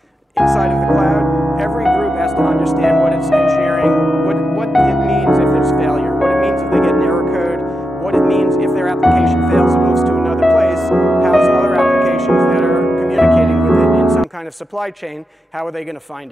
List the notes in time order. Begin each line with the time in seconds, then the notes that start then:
0.37 C#2 G#5
0.88 E3 C#4 D#4 B4
1.86 F#5
2.37 E3 C#4 D#4 B4
2.83 E5
3.32 D#5
3.82 E3 C#4 D#4 B4
4.75 C#2 F#5
5.26 F#3 C#4 D#4 A4
6.21 C#5
6.72 F#3 C#4 D#4 A4
8.12 F#3 C#4 D#4 A4
9.03 E2 F#5
9.52 F#3 B3 C#4 G#4
10.42 E5
10.90 F#3 B3 C#4 G#4
11.33 D#5
11.78 C#5
12.28 F#3 B3 C#4 G#4
13.18 E2 E5
13.69 F#3 A3 C#4 G#4